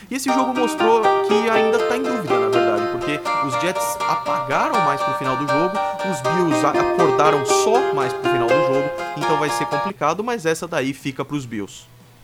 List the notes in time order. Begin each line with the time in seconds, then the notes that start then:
0.28 G4 A#4 D#5 G5
0.55 D#4 G4 A#4 D#5 G5
0.78 F4 G4 A#4 D#5 G5
1.03 G4 A#4 D#5 G5
1.29 G4 G#4 A#4 D#5 G5
1.53 G4 A4 A#4 D#5 G5
1.78 F4 A4 C5 D#5
2.04 F4 A4 C5 D#5
2.27 F4 G4 A4 C5 D#5
2.52 F4 A4 C5 D#5
2.76 F4 A4 C5 D#5
3.01 F4 A4 C5 D#5
3.25 D4 A#4 D5 F5
3.52 D4 A#4 D5 F5
3.75 D4 A#4 D5 F5
4.00 D4 A#4 D5 F5
4.26 D4 A#4 D5 F5
4.51 D4 A#4 D5 F5
4.73 D4 A#4 D5 G5
4.99 D4 A#4 D5 G5
5.24 D4 A#4 D5 G5
5.48 D4 A#4 D5 G5
5.75 D4 A#4 D5 G5
5.99 D4 A#4 D5 G5
6.24 D#4 G4 C5 D#5
6.51 D#4 G4 C5 D#5
6.74 D#4 F4 G4 C5 D#5
6.98 D#4 G4 C5 D#5
7.25 D#4 G4 G#4 C5 D#5
7.48 D#4 G4 C5 D#5
7.74 F4 G#4 C5 F5
8.00 F4 G#4 C5 F5
8.24 F4 G#4 C5 F5
8.48 F4 G#4 C5 F5
8.73 F4 G#4 C5 F5
8.98 F4 G#4 C5 F5
9.21 F4 A#4 D5 G#5
9.47 F4 A#4 D5 G#5
9.71 F4 A#4 D5 G#5